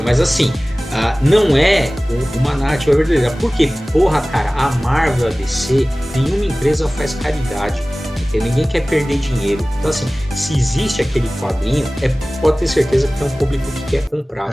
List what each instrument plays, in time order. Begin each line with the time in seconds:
Already playing: analog synth pad C3 E4
0.07 analog synth bass A1, analog synth pad E3 A3, supersaw synth A3 C4 E4 C5 E5, synth pluck E5, kick, closed hi-hat, shaker
0.19 closed hi-hat, shaker
0.31 open hi-hat
0.43 analog synth bass A1, supersaw synth A3 C4 E4 C5 E5, synth pluck E5, closed hi-hat, shaker
0.54 kick, snare, closed hi-hat, shaker
0.66 closed hi-hat, shaker
0.78 analog synth bass A1, supersaw synth A3 C4 E4 C5 G5, synth pluck G5, snare, open hi-hat
0.90 closed hi-hat, shaker
1.02 kick, closed hi-hat, shaker
1.14 closed hi-hat, shaker
1.26 analog synth bass A1, supersaw synth A3 C4 E4 C5 F#5, synth pluck F#5, open hi-hat
1.38 closed hi-hat, shaker
1.50 kick, snare, closed hi-hat, shaker
1.62 analog synth bass A1, supersaw synth A3 C4 E4 C5 F#5, synth pluck F#5, closed hi-hat, shaker
1.73 open hi-hat
1.85 closed hi-hat, shaker
1.97 analog synth bass A1, supersaw synth A3 C4 E4 C5 E5, synth pluck E5, kick, closed hi-hat, shaker
2.09 closed hi-hat, shaker
2.21 open hi-hat
2.33 analog synth bass A1, supersaw synth A3 C4 E4 C5 E5, synth pluck E5, closed hi-hat, shaker
2.45 kick, snare, closed hi-hat, shaker
2.57 closed hi-hat, shaker
2.69 analog synth bass A1, supersaw synth A3 C4 E4 C5 G5, synth pluck G5, open hi-hat
2.80 closed hi-hat, shaker
2.92 kick, closed hi-hat, shaker
3.04 snare, closed hi-hat, shaker
3.16 analog synth bass A1, supersaw synth A3 C4 E4 C5 F#5, synth pluck F#5, open hi-hat
3.28 closed hi-hat, shaker
3.40 kick, snare, closed hi-hat, shaker
3.52 analog synth bass A2, supersaw synth A3 C4 E4 C5 F#5, synth pluck F#5, closed hi-hat, shaker
3.64 open hi-hat
3.76 closed hi-hat, shaker
3.88 analog synth bass E1, analog synth pad E3 G3 B3 G4, supersaw synth G3 B3 E4 B4 E5, synth pluck E5, kick, closed hi-hat, shaker
4.00 closed hi-hat, shaker
4.11 open hi-hat
4.23 analog synth bass E1, supersaw synth G3 B3 E4 B4 E5, synth pluck E5, closed hi-hat, shaker
4.35 kick, snare, closed hi-hat, shaker
4.47 closed hi-hat, shaker
4.59 analog synth bass E1, supersaw synth G3 B3 E4 B4 G5, synth pluck G5, snare, open hi-hat
4.71 closed hi-hat, shaker
4.83 kick, closed hi-hat, shaker
4.95 closed hi-hat, shaker
5.07 analog synth bass E1, supersaw synth G3 B3 E4 B4 F#5, synth pluck F#5, open hi-hat
5.19 closed hi-hat, shaker
5.31 kick, snare, closed hi-hat, shaker
5.42 analog synth bass E1, supersaw synth G3 B3 E4 B4 F#5, synth pluck F#5, closed hi-hat, shaker
5.54 open hi-hat
5.66 closed hi-hat, shaker
5.78 analog synth bass E1, supersaw synth G3 B3 E4 B4 E5, synth pluck E5, kick, closed hi-hat, shaker
5.90 closed hi-hat, shaker
6.02 open hi-hat
6.14 analog synth bass E1, supersaw synth G3 B3 E4 B4 E5, synth pluck E5, closed hi-hat, shaker
6.26 kick, snare, closed hi-hat, shaker
6.38 closed hi-hat, shaker
6.50 analog synth bass E1, supersaw synth G3 B3 E4 B4 G5, synth pluck G5, open hi-hat
6.62 open hi-hat, shaker
6.73 kick, closed hi-hat, shaker
6.85 snare, closed hi-hat, shaker
6.97 analog synth bass E1, supersaw synth G3 B3 E4 B4 F#5, synth pluck F#5, open hi-hat
7.09 closed hi-hat, shaker
7.21 kick, snare, closed hi-hat, shaker
7.33 analog synth bass E1, supersaw synth G3 B3 E4 B4 F#5, synth pluck F#5, closed hi-hat, shaker
7.45 open hi-hat
7.57 closed hi-hat, shaker
7.69 analog synth bass G1, analog synth pad D3, supersaw synth G3 B3 D4 B4 D5, vibraphone D5, synth pluck D5, kick, closed hi-hat, shaker
7.81 vibraphone D5, closed hi-hat, shaker
7.93 open hi-hat
8.04 analog synth bass G1, supersaw synth G3 B3 D4 B4 D5, synth pluck D5, closed hi-hat, shaker
8.16 kick, snare, closed hi-hat, shaker
8.28 closed hi-hat, shaker
8.40 analog synth bass G1, supersaw synth G3 B3 D4 B4 G5, vibraphone E5, synth pluck G5, snare, open hi-hat
8.52 vibraphone E5, closed hi-hat, shaker
8.64 kick, closed hi-hat, shaker
8.76 closed hi-hat, shaker
8.88 analog synth bass G1, supersaw synth G3 B3 D4 B4 E5, synth pluck E5, vibraphone A5, open hi-hat
9.00 vibraphone A5, closed hi-hat, shaker
9.12 kick, snare, closed hi-hat, shaker
9.24 analog synth bass G1, supersaw synth G3 B3 D4 B4 E5, synth pluck E5, closed hi-hat, shaker
9.35 open hi-hat
9.47 closed hi-hat, shaker
9.59 analog synth bass G1, supersaw synth G3 B3 D4 B4 D5, synth pluck D5, vibraphone A5, kick, closed hi-hat, shaker
9.71 closed hi-hat, shaker
9.83 open hi-hat
9.95 analog synth bass G1, supersaw synth G3 B3 D4 B4 D5, synth pluck D5, closed hi-hat, shaker
10.07 kick, snare, closed hi-hat, shaker
10.19 closed hi-hat, shaker
10.31 analog synth bass G1, supersaw synth G3 B3 D4 B4 G5, vibraphone G5, synth pluck G5, open hi-hat
10.43 closed hi-hat, shaker
10.54 kick, closed hi-hat, shaker
10.66 snare, closed hi-hat, shaker
10.78 analog synth bass G1, supersaw synth G3 B3 D4 B4 E5, synth pluck E5, open hi-hat
10.90 closed hi-hat, shaker
11.02 kick, snare, closed hi-hat, shaker
11.14 analog synth bass G2, supersaw synth G3 B3 D4 B4 E5, synth pluck E5, closed hi-hat, shaker
11.26 open hi-hat
11.38 closed hi-hat, shaker
11.50 analog synth bass C2, analog synth pad C3 E3 E4, supersaw synth G3 C4 E4 C5 E5, vibraphone D5, synth pluck E5, kick, closed hi-hat, shaker
11.61 vibraphone D5, closed hi-hat, shaker
11.73 open hi-hat
11.85 analog synth bass C2, supersaw synth G3 C4 E4 C5 E5, synth pluck E5, closed hi-hat, shaker
11.97 kick, snare, closed hi-hat, shaker
12.09 closed hi-hat, shaker
12.21 analog synth bass C2, supersaw synth G3 C4 E4 C5 A5, vibraphone E5, synth pluck A5, snare, open hi-hat
12.33 vibraphone E5, closed hi-hat, shaker
12.45 kick, closed hi-hat, shaker
12.57 closed hi-hat, shaker
12.69 analog synth bass C2, supersaw synth G3 C4 E4 C5 G5, synth pluck G5, open hi-hat
12.81 vibraphone D5, closed hi-hat, shaker
12.93 kick, snare, closed hi-hat, shaker
13.04 analog synth bass C2, supersaw synth G3 C4 E4 C5 G5, synth pluck G5, closed hi-hat, shaker
13.16 vibraphone E5, open hi-hat
13.28 closed hi-hat, shaker
13.40 analog synth bass C2, supersaw synth G3 C4 E4 C5 E5, analog synth pad D4, synth pluck E5, kick, closed hi-hat, shaker
13.52 closed hi-hat, shaker
13.64 open hi-hat
13.76 analog synth bass C2, supersaw synth G3 C4 E4 C5 E5, synth pluck E5, closed hi-hat, shaker
13.88 kick, snare, closed hi-hat, shaker
14.00 closed hi-hat, shaker